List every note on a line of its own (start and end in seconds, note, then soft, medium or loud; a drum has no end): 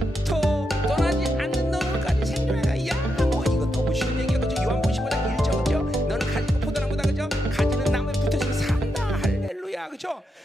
0.00 1.00 G2 medium
0.00 0.10 A3 medium
0.00 0.97 D4 medium
0.00 0.98 G4 medium
0.00 1.00 A4 medium
0.00 1.00 D5 medium
0.15 0.35 G1 medium
0.15 muted clean electric guitar stroke soft
0.15 closed hi-hat medium
0.30 0.38 G3 medium
0.43 0.63 G2 medium
0.43 0.52 G3 medium
0.43 0.69 A5 medium
0.43 kick medium
0.43 closed hi-hat medium
0.71 0.91 G1 medium
0.71 0.84 G5 medium
0.71 cross-stick medium
0.71 closed hi-hat medium
0.84 0.93 A3 medium
0.84 0.98 F#5 medium
0.97 1.38 C2 medium
0.97 1.77 C3 medium
0.97 1.86 D4 medium
0.97 1.86 E4 medium
0.97 1.86 G4 medium
0.97 1.05 B4 medium
0.97 1.24 E5 medium
0.97 muted clean electric guitar stroke soft
0.97 kick loud
0.97 closed hi-hat medium
1.05 1.90 C5 medium
1.11 1.20 G3 medium
1.11 closed hi-hat soft
1.25 1.34 C4 medium
1.25 closed hi-hat medium
1.39 muted clean electric guitar stroke soft
1.53 1.73 C2 medium
1.53 1.62 B3 medium
1.53 closed hi-hat medium
1.81 2.01 C2 medium
1.81 cross-stick loud
1.81 closed hi-hat medium
1.94 2.03 A3 medium
2.08 2.28 C2 medium
2.08 muted clean electric guitar stroke soft
2.08 kick medium
2.08 closed hi-hat medium
2.22 2.31 A3 medium
2.36 2.56 C2 medium
2.36 muted clean electric guitar stroke soft
2.36 closed hi-hat medium
2.50 2.59 G3 medium
2.63 2.83 C3 medium
2.63 2.72 G3 medium
2.63 kick medium
2.63 closed hi-hat medium
2.91 3.11 C2 medium
2.91 cross-stick medium
2.91 closed hi-hat medium
3.05 3.14 A3 medium
3.18 3.38 C2 medium
3.18 3.40 D4 medium
3.18 3.40 E4 medium
3.18 3.40 G4 medium
3.18 3.41 C5 medium
3.18 muted clean electric guitar stroke soft
3.18 kick medium
3.18 closed hi-hat medium
3.32 3.41 B3 medium
3.32 closed hi-hat soft
3.45 3.66 A1 loud
3.45 4.24 A2 medium
3.45 3.55 A3 medium
3.45 4.33 C4 medium
3.45 4.33 E4 medium
3.45 4.33 A4 medium
3.45 4.33 C5 medium
3.45 kick loud
3.45 closed hi-hat medium
3.74 3.93 A1 medium
3.74 muted clean electric guitar stroke soft
3.74 closed hi-hat medium
3.87 3.96 A3 medium
4.01 4.21 A1 medium
4.01 4.10 B3 medium
4.01 cross-stick loud
4.01 closed hi-hat medium
4.29 4.49 A1 medium
4.29 4.41 D5 medium
4.29 muted clean electric guitar stroke soft
4.29 kick medium
4.29 closed hi-hat medium
4.42 4.51 A3 medium
4.42 4.55 E5 medium
4.56 4.76 A1 loud
4.56 4.95 F#5 medium
4.56 muted clean electric guitar stroke soft
4.56 closed hi-hat medium
4.70 4.79 G3 medium
4.84 5.03 A2 medium
4.84 4.93 G3 medium
4.84 kick medium
4.84 closed hi-hat medium
4.98 5.10 G5 medium
5.11 5.31 A1 medium
5.11 5.38 B4 soft
5.11 5.37 E5 medium
5.11 5.37 A5 medium
5.11 cross-stick medium
5.11 closed hi-hat medium
5.25 5.34 A3 medium
5.39 5.68 A1 medium
5.39 5.52 A4 medium
5.39 5.52 D5 medium
5.39 5.64 C6 medium
5.39 muted clean electric guitar stroke soft
5.39 kick medium
5.39 closed hi-hat medium
5.52 5.61 G3 medium
5.52 5.65 G4 soft
5.52 5.79 C5 medium
5.52 closed hi-hat soft
5.66 5.86 G1 medium
5.66 6.45 G2 medium
5.66 5.75 G3 medium
5.66 6.53 D4 medium
5.66 6.53 G4 medium
5.66 6.54 A4 medium
5.66 6.54 D5 medium
5.66 kick loud
5.66 closed hi-hat medium
5.80 muted clean electric guitar stroke soft
5.94 6.14 G1 medium
5.94 6.03 B3 medium
5.94 closed hi-hat medium
6.21 6.41 G1 medium
6.21 cross-stick loud
6.21 closed hi-hat medium
6.35 6.44 A3 medium
6.48 6.69 G1 medium
6.48 muted clean electric guitar stroke soft
6.48 kick medium
6.48 closed hi-hat medium
6.63 6.71 A3 medium
6.76 6.96 G1 medium
6.76 muted clean electric guitar stroke soft
6.76 closed hi-hat medium
6.91 6.99 G3 medium
7.04 7.24 G2 medium
7.04 7.13 G3 medium
7.04 kick medium
7.04 closed hi-hat medium
7.31 7.51 G1 loud
7.31 cross-stick medium
7.31 closed hi-hat medium
7.45 7.54 A3 medium
7.58 7.79 G1 loud
7.58 7.80 D4 medium
7.58 7.81 G4 medium
7.58 7.81 A4 medium
7.58 7.81 D5 medium
7.58 muted clean electric guitar stroke soft
7.58 kick medium
7.58 closed hi-hat medium
7.72 7.81 B3 medium
7.72 closed hi-hat soft
7.85 8.06 G1 loud
7.85 8.65 G2 medium
7.85 7.95 G3 medium
7.85 8.73 D4 medium
7.85 8.73 G4 medium
7.85 8.74 A4 medium
7.85 8.74 D5 medium
7.85 kick loud
7.85 closed hi-hat medium
8.14 8.34 G1 medium
8.14 muted clean electric guitar stroke soft
8.14 closed hi-hat medium
8.27 8.36 A3 medium
8.41 8.61 G1 medium
8.41 8.50 B3 medium
8.41 cross-stick loud
8.41 closed hi-hat medium
8.68 8.89 G1 medium
8.68 muted clean electric guitar stroke soft
8.68 kick medium
8.68 closed hi-hat medium
8.82 8.91 A3 medium
8.96 9.16 G1 medium
8.96 muted clean electric guitar stroke soft
8.96 closed hi-hat medium
9.10 9.19 G3 medium
9.23 9.44 G2 medium
9.23 9.32 G3 medium
9.23 kick medium
9.23 closed hi-hat medium